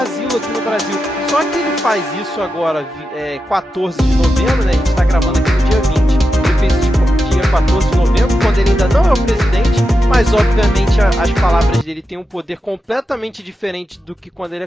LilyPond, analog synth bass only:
\new Staff \with { instrumentName = "Analog synth bass" } { \clef bass \time 4/4 \key c \minor \tempo 4 = 122 r8 d,16 d,16 r8 d,16 c,16 r8 d,16 d,16 r8 d,16 d,16 | r1 | r8 c,16 c,16 r8 c,16 bes,,8. c,16 c,16 r8 c,16 g,,16 | r8 c,16 c,16 r8 c,16 bes,,8. c,16 c,16 r8 c,16 g,,16 |
r8 bes,,16 bes,,16 r8 bes,,16 aes,,8. bes,,16 bes,,16 r8 bes,,16 bes,16 | r8 bes,,16 bes,,16 r8 bes,,16 aes,,8. bes,,16 bes,,16 r8 bes,,16 bes,16 | }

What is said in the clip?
asilo aqui no Brasil. Só que ele ele faz isso agora, é, 14 de novembro, né? A gente está gravando aqui no dia 20. Ele fez isso dia 14 de novembro, quando ele ainda não é o presidente, mas obviamente a, as palavras dele têm um poder completamente diferente do que quando ele é